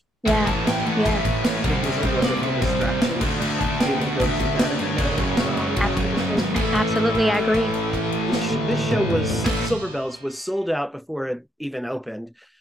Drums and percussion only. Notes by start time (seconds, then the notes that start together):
0.28 kick, crash
0.47 kick, crash
0.67 snare, crash
0.86 crash
1.06 kick, crash
1.25 kick, crash
1.45 snare, crash
1.64 kick, crash
1.83 crash
2.03 kick, crash
2.22 snare, crash
2.43 crash
2.62 kick, crash
2.81 kick, crash
3.02 snare, crash
3.21 kick, crash
3.42 crash
3.61 kick, crash
3.80 snare, crash
4.01 crash
4.20 kick, crash
4.40 kick, crash
4.59 snare, crash
4.79 crash
4.98 kick, crash
5.17 kick, crash
5.37 snare, crash
5.57 crash
5.76 kick, crash
5.97 kick, crash
6.16 snare
6.37 snare
6.56 kick, crash
6.75 kick, crash
6.96 crash
7.15 kick, crash
7.34 crash
7.54 kick, crash
7.74 crash
7.93 kick, crash
8.12 crash
8.32 snare
8.52 high tom
8.71 high tom
8.91 mid tom
9.10 mid tom
9.30 floor tom
9.46 kick, snare, crash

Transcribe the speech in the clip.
yeah yeah and it was a wonderful distraction to be able to go do that every night um absolutely Absolutely, I agree. This, sh- this show was Silver Belles was sold out before it even opened.